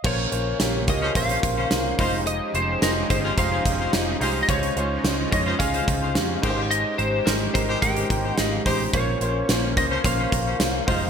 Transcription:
0.04 fingered electric bass A#1, grand piano A#2 A#3 C#4 F4 C5, analog synth pad C#3 A#3 C#4, lead electric guitar C#5, kick, crash
0.31 fingered electric bass A#1, grand piano A#3 C#4 F4 C5, closed hi-hat
0.59 fingered electric bass A#1, grand piano A#3 C#4 F4 G4, snare, closed hi-hat, tambourine
0.87 fingered electric bass C#2, grand piano A#3 C#4 F4 G4, lead electric guitar D#5, kick, closed hi-hat
1.02 horn section F3 C#4 C5
1.15 fingered electric bass A#1, grand piano A#3 C#4 F4 C5, lead electric guitar F5, kick, closed hi-hat
1.29 horn section F3 C#4 C5, closed hi-hat
1.42 fingered electric bass A#1, grand piano A#3 C#4 F4 C5, kick, closed hi-hat
1.57 horn section F3 C#4 C5
1.71 fingered electric bass C2, grand piano A#3 C#4 F4 C5, snare, closed hi-hat, tambourine
1.98 fingered electric bass F1, analog synth pad F3 D#4 G4 G#4, grand piano G#3 D#4 F4 C5, horn section G#3 F4 C5, kick, open hi-hat
2.27 lead electric guitar D#5, closed hi-hat
2.54 fingered electric bass F1, grand piano G#3 D#4 F4 C5, lead electric guitar C5, closed hi-hat
2.81 fingered electric bass F1, grand piano G#3 D#4 F4 C5, lead electric guitar A#4, snare, closed hi-hat, tambourine
3.09 fingered electric bass G1, grand piano G#3 D#4 F4 G4, lead electric guitar C5, kick, closed hi-hat
3.24 horn section G#3 F4 C5
3.37 fingered electric bass F1, grand piano G#3 D#4 F4 C5, lead electric guitar F5, kick, closed hi-hat
3.51 horn section G#3 F4 C5
3.65 fingered electric bass F1, grand piano G#3 D#4 F4 C5, kick, closed hi-hat
3.79 horn section G#3 F4 C5
3.93 fingered electric bass F1, grand piano G#3 D#4 F4 C5, snare, closed hi-hat, tambourine
4.20 fingered electric bass C2, grand piano G#3 D#4 F4 G4, horn section G#3 F4 C5, open hi-hat
4.43 lead electric guitar D#5
4.48 fingered electric bass C#2, grand piano C#3 G#3 C#4 F4 C5, analog synth pad C#3 G#3 F4, lead electric guitar C#5, kick, closed hi-hat
4.63 closed hi-hat
4.76 fingered electric bass C#2, grand piano G#3 C#4 F4 C5, closed hi-hat
5.04 fingered electric bass C#2, grand piano G#3 C#4 F4 C5, snare, closed hi-hat, tambourine
5.31 fingered electric bass F2, grand piano G#3 C#4 F4 C#5, lead electric guitar D#5, kick, closed hi-hat
5.45 horn section G#3 F4 C5
5.59 fingered electric bass C#2, grand piano G#3 C#4 F4 G#4, lead electric guitar F5, kick, closed hi-hat
5.73 horn section G#3 F4 C5, closed hi-hat
5.86 fingered electric bass C#2, grand piano G#3 C#4 F4 C5, kick, closed hi-hat
6.01 horn section G#3 F4 C5
6.14 fingered electric bass F2, grand piano G#3 C#4 F4 G4, snare, closed hi-hat, tambourine
6.42 fingered electric bass G#1, grand piano G#2 G#3 D#4 G4 A#4, horn section G#3 G4 C5, analog synth pad G#3 G4, kick, crash
6.50 grand piano C5
6.71 lead electric guitar D#5, closed hi-hat
6.98 fingered electric bass G#1, grand piano G#3 D#4 G4 C5, lead electric guitar C5, closed hi-hat
7.26 fingered electric bass G#1, grand piano G#3 D#4 G4 C5, lead electric guitar A#4, snare, closed hi-hat, tambourine
7.54 fingered electric bass G#1, grand piano G#3 D#4 G4 A#4, lead electric guitar C5, kick, closed hi-hat
7.68 horn section G#3 G4 C5
7.82 fingered electric bass G#1, grand piano G#3 D#4 G4 A#4, lead electric guitar G5, kick, closed hi-hat
7.96 horn section G#3 G4 C5, closed hi-hat
8.10 fingered electric bass G#1, grand piano G#3 D#4 G4 C5, kick, closed hi-hat
8.24 horn section G#3 G4 C5
8.37 fingered electric bass G#1, grand piano G#3 D#4 G4 D#5, lead electric guitar F5, snare, closed hi-hat, tambourine
8.65 fingered electric bass A1, grand piano G#3 D#4 G4 C5, horn section G#3 G4 C5, kick, open hi-hat
8.93 fingered electric bass A#1, grand piano A#2 A#3 C#4 F4 C5, analog synth pad A#3 C#4, lead electric guitar C#5, kick, closed hi-hat
9.21 fingered electric bass A#1, grand piano A#3 C#4 F4 C5, closed hi-hat
9.49 fingered electric bass A#1, grand piano A#3 C#4 F4 C5, snare, closed hi-hat, tambourine
9.76 fingered electric bass C#2, grand piano A#3 C#4 F4 C5, lead electric guitar D#5, kick, closed hi-hat
9.90 horn section F3 C#4 C5
10.04 fingered electric bass A#1, grand piano A#3 C#4 F4 C5, lead electric guitar F5, kick, closed hi-hat
10.18 horn section F3 C#4 C5
10.31 fingered electric bass A#1, grand piano A#3 C#4 F4 C5, kick, closed hi-hat
10.46 horn section F3 C#4 C5
10.59 fingered electric bass C2, grand piano A#3 C#4 F4 C5, snare, closed hi-hat, tambourine
10.87 fingered electric bass F1, analog synth pad F3 D#4 G4 G#4, grand piano G#3 D#4 F4 C5, horn section G#3 F4 C5, kick, open hi-hat

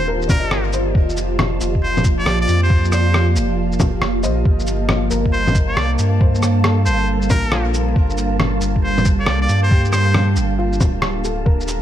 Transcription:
Already playing: sub bass D#1, ambient pad D#3 F4 G4 C5 F5, synth texture A#3 A5, upright piano C5
0.08 upright piano A#4
0.22 shaker
0.28 sub bass F1, muted trumpet A#4, upright piano D5, kick, low bongo, cabasa, shaker
0.39 upright piano D#5
0.44 sub bass G1
0.51 cross-stick
0.73 upright piano C5, cabasa, shaker
0.95 sub bass F1, ambient pad F3, kick
1.10 shaker
1.14 ambient pad A#3, cabasa, shaker
1.39 cross-stick, low bongo
1.61 sub bass F1, cabasa, shaker
1.75 kick
1.83 muted trumpet C5
1.97 low bongo, shaker
2.04 kick, cabasa, shaker
2.19 muted trumpet D5
2.26 sub bass A#1, cross-stick
2.41 muted trumpet D5
2.48 sub bass F2, cabasa, shaker
2.63 muted trumpet C5
2.70 kick
2.85 shaker
2.92 muted trumpet C5, upright piano D5, cross-stick, cabasa, shaker
3.14 cross-stick
3.36 sub bass F1, cabasa, shaker
3.72 shaker
3.80 kick, low bongo, cabasa, shaker
4.01 sub bass F1, cross-stick
4.23 sub bass A#1, upright piano C5 D#5, cabasa, shaker
4.45 sub bass G1, ambient pad G3, synth texture A#3 A5, kick
4.60 shaker
4.67 cabasa, shaker
4.78 ambient pad D4
4.89 cross-stick, low bongo
5.07 sub bass G1, upright piano A#4, ambient pad A5, cabasa, shaker
5.26 kick
5.32 muted trumpet C5
5.47 low bongo, shaker
5.55 kick, cabasa, shaker
5.68 muted trumpet D5
5.77 sub bass C2, cross-stick
5.98 sub bass G2, cabasa, shaker
6.21 upright piano C5, kick
6.35 shaker
6.43 cross-stick, cabasa, shaker
6.64 upright piano A4, cross-stick
6.86 sub bass G1, muted trumpet C5, cabasa, shaker
7.22 shaker
7.30 sub bass A1, upright piano A#4, muted trumpet A#4, kick, low bongo, cabasa, shaker
7.45 sub bass A#1
7.52 upright piano F4, cross-stick
7.74 cabasa, shaker
7.96 sub bass G1, kick
8.10 shaker
8.18 cabasa, shaker
8.37 ambient pad G4, cross-stick, low bongo
8.61 sub bass G1, cabasa, shaker
8.76 kick
8.83 muted trumpet C5
8.98 low bongo, shaker
9.05 kick, cabasa, shaker
9.20 muted trumpet D5
9.26 sub bass C2, cross-stick
9.41 muted trumpet D5
9.49 sub bass G2, cabasa, shaker
9.63 muted trumpet C5
9.71 upright piano G4, kick
9.85 shaker
9.92 muted trumpet C5, cross-stick, cabasa, shaker
10.14 cross-stick, low bongo
10.36 sub bass G1, cabasa, shaker
10.59 upright piano F4
10.73 shaker
10.81 sub bass D1, kick, low bongo, cabasa, shaker
11.02 cross-stick
11.24 upright piano A4, cabasa, shaker
11.46 sub bass D#1, ambient pad D#3, upright piano A#4, kick
11.61 shaker
11.68 cabasa, shaker
11.77 ambient pad F4 C5

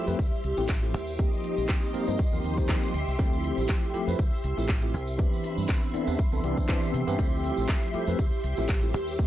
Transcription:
Already playing: string machine G4 E5 C6
0.07 fingered electric bass F2, tine electric piano F3 A3 C4 E4 B4, tambourine
0.19 kick, tambourine
0.32 tambourine
0.44 fingered electric bass C2, open hi-hat
0.57 fingered electric bass A1, tine electric piano F3 A3 C4 E4 G4, tambourine
0.69 kick, clap, tambourine
0.82 tine electric piano F3 A3 C4 E4 G4, tambourine
0.94 fingered electric bass D#2, open hi-hat
1.07 tambourine
1.18 tine electric piano F3 A#3 C4 D#4 G4, string machine G4 D#5, kick, tambourine
1.33 tambourine
1.44 open hi-hat
1.57 fingered electric bass A#1, tambourine
1.69 kick, clap, tambourine
1.83 tambourine
1.93 tine electric piano F3 A#3 C4 D#4 A#4, muted fingered electric bass stroke, open hi-hat
2.07 fingered electric bass G2, tine electric piano F3 A#3 C4 D#4 G4, tambourine
2.19 kick, tambourine
2.32 fingered electric bass D#2, tine electric piano F3 A#3 C4 D#4 A#4, tambourine
2.44 fingered electric bass D#2, open hi-hat
2.57 tine electric piano F3 A#3 C4 D#4 C5, kick, tambourine
2.69 kick, clap, tambourine
2.83 tambourine
2.94 fingered electric bass D2, string machine E5, open hi-hat
3.08 fingered electric bass C2, tambourine
3.18 fingered electric bass D2, tine electric piano F3 A3 C4 E4 G4, kick, tambourine
3.33 tambourine
3.44 open hi-hat
3.58 fingered electric bass A1, tambourine
3.69 kick, clap, tambourine
3.83 tambourine
3.93 tine electric piano F3 A3 C4 E4 G4, muted fingered electric bass stroke, open hi-hat
4.07 fingered electric bass F2, tine electric piano F3 A3 C4 E4 B4, tambourine
4.19 fingered electric bass D2, kick, tambourine
4.33 tambourine
4.44 fingered electric bass C2, open hi-hat
4.57 fingered electric bass A1, tine electric piano F3 A3 C4 E4 G4, tambourine
4.69 kick, clap
4.82 tine electric piano F3 A3 C4 E4 G4, tambourine
4.94 fingered electric bass C2, open hi-hat
5.07 tambourine
5.18 tine electric piano E3 B3 C4 D4 G4, string machine B5 C6, kick, tambourine
5.33 tambourine
5.44 open hi-hat
5.58 fingered electric bass G2, tambourine
5.69 kick, clap, tambourine
5.83 tambourine
5.93 tine electric piano E3 B3 C4 D4 A4, muted fingered electric bass stroke, open hi-hat
6.07 fingered electric bass E2, tine electric piano E3 B3 C4 D4 G4, tambourine
6.19 kick
6.32 fingered electric bass C2, tine electric piano E3 B3 C4 D4 A4, tambourine
6.43 fingered electric bass C2, tine electric piano E3 B3 C4 D4 G4, open hi-hat
6.58 kick, tambourine
6.68 tine electric piano E3 B3 C4 D4 G4, kick, clap, tambourine
6.83 tambourine
6.94 fingered electric bass C3, open hi-hat
7.07 fingered electric bass G2, tine electric piano E3 B3 C4 D4 G4, tambourine
7.18 fingered electric bass D2, tine electric piano F3 A3 C4 E4 G4, string machine G4, kick, tambourine
7.33 tambourine
7.44 open hi-hat
7.57 fingered electric bass A1, tambourine
7.69 kick, clap, tambourine
7.82 tambourine
7.93 tine electric piano F3 A3 C4 E4 G4, muted fingered electric bass stroke, open hi-hat
8.07 fingered electric bass F2, tine electric piano F3 A3 C4 E4 B4, tambourine
8.19 fingered electric bass D2, kick, tambourine
8.33 tambourine
8.44 fingered electric bass C2, open hi-hat
8.57 fingered electric bass A1, tine electric piano F3 A3 C4 E4 G4, tambourine
8.69 kick, clap, tambourine
8.82 tine electric piano F3 A3 C4 E4 G4, tambourine
8.94 fingered electric bass D#2, open hi-hat
9.08 tambourine
9.18 tine electric piano F3 A#3 C4 D#4 G4, string machine D#5, kick, tambourine

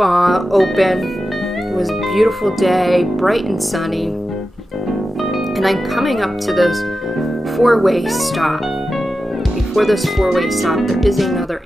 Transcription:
0.27 tuba G#1, clean electric guitar G#3 D#4 F#4 C5, tine electric piano A#3 C4 D#4 F#4
0.42 muted clean electric guitar stroke
0.56 tuba G#1, tine electric piano A#3 C4 D#4 F4, muted clean electric guitar stroke
0.60 electric slide guitar D#5
0.69 clean electric guitar D#4 F#4 C5
0.75 electric slide guitar D#5
0.84 muted clean electric guitar stroke
1.03 electric slide guitar B4
1.14 tuba G#1
1.28 electric slide guitar D#5, muted clean electric guitar stroke
1.41 clean electric guitar G#3 D#4 F#4 C5
1.56 tuba G#2, electric slide guitar F#5, muted clean electric guitar stroke
1.71 muted clean electric guitar stroke
1.89 electric slide guitar D#5
1.99 clean electric guitar G#3 D#4 F#4 C5, electric slide guitar C5
2.14 muted clean electric guitar stroke
2.28 muted clean electric guitar stroke
2.43 tuba G#1, clean electric guitar D#4 F#4 C5
2.57 tuba G#1, clean electric guitar G#3 D#4 F#4 C5, tine electric piano A#3 C4 D#4 F#4
2.72 muted clean electric guitar stroke
2.86 tuba G#1, tine electric piano A#3 C4 D#4 F#4, muted clean electric guitar stroke
3.00 clean electric guitar D#4 F#4 C5
3.15 muted clean electric guitar stroke
3.43 tuba G#1
3.58 muted clean electric guitar stroke
3.72 clean electric guitar G#3 D#4 F#4 C5
3.86 tuba G#2, muted clean electric guitar stroke
4.01 muted clean electric guitar stroke
4.29 clean electric guitar G#3 D#4 F#4 C5
4.44 muted clean electric guitar stroke
4.58 muted clean electric guitar stroke
4.72 tuba G#1, clean electric guitar D#4 F#4 C5
4.86 tuba G#1, clean electric guitar G#3 D#4 F#4 C5, tine electric piano A#3 C4 D#4 F#4
5.01 muted clean electric guitar stroke
5.15 tuba G#1, tine electric piano A#3 C4 D#4 F#4, muted clean electric guitar stroke
5.19 electric slide guitar D#5
5.28 clean electric guitar D#4 F#4 C5
5.34 electric slide guitar D#5
5.43 muted clean electric guitar stroke
5.63 electric slide guitar B4
5.73 tuba G#1
5.86 muted clean electric guitar stroke
5.91 electric slide guitar D#5
6.00 clean electric guitar G#3 D#4 F#4 C5
6.16 tuba G#2, electric slide guitar F#5, muted clean electric guitar stroke
6.30 muted clean electric guitar stroke
6.48 electric slide guitar D#5
6.58 clean electric guitar G#3 D#4 F#4 C5
6.62 electric slide guitar C5
6.73 muted clean electric guitar stroke
6.87 muted clean electric guitar stroke
7.01 tuba A#1, clean electric guitar D#4 F#4 C5
7.15 tuba D#2, clean electric guitar D#3 A#3 C#4 G4, tine electric piano A#3 C#4 F4 G4
7.31 muted clean electric guitar stroke
7.44 tuba D#2, tine electric piano A#3 C#4 F4 G4, muted clean electric guitar stroke
7.59 clean electric guitar A#3 C#4 G4
7.74 muted clean electric guitar stroke
8.03 tuba D#2, electric slide guitar B4
8.17 electric slide guitar C#5, muted clean electric guitar stroke
8.31 clean electric guitar D#3 A#3 C#4 G4, electric slide guitar D#5
8.45 tuba D#3, muted clean electric guitar stroke
8.59 tuba C#2, electric slide guitar F#5, muted clean electric guitar stroke
8.87 tuba C2, clean electric guitar D#3 A#3 C#4 G4
8.92 electric slide guitar C#5
9.02 muted clean electric guitar stroke
9.17 tuba A#1, muted clean electric guitar stroke
9.31 clean electric guitar A#3 C#4 G4
9.45 tuba G#1, clean electric guitar G#2 F#3 A#3 C4, tine electric piano A#3 C4 D#4 F#4, kick, crash
9.60 tuba G#1, kick
9.74 tuba G#1, muted clean electric guitar stroke, closed hi-hat
9.78 electric slide guitar B4
9.87 clean electric guitar F#3 A#3 C4
10.02 tuba F#1, muted clean electric guitar stroke, snare, closed hi-hat
10.07 electric slide guitar G#4
10.16 muted clean electric guitar stroke, kick
10.31 tine electric piano A#3 C4 D#4 F4, electric slide guitar G#4, closed hi-hat
10.45 tuba G#2, muted clean electric guitar stroke
10.60 electric slide guitar F#4, closed hi-hat
10.74 tuba G#2, electric slide guitar B3, muted clean electric guitar stroke
10.88 tuba F#1, clean electric guitar G#2 F#3 A#3 C4, closed hi-hat
11.03 kick
11.16 clean electric guitar G#2 F#3 A#3 C4, snare, closed hi-hat
11.20 electric slide guitar C4
11.32 tine electric piano A#3 C4 D#4 F#4

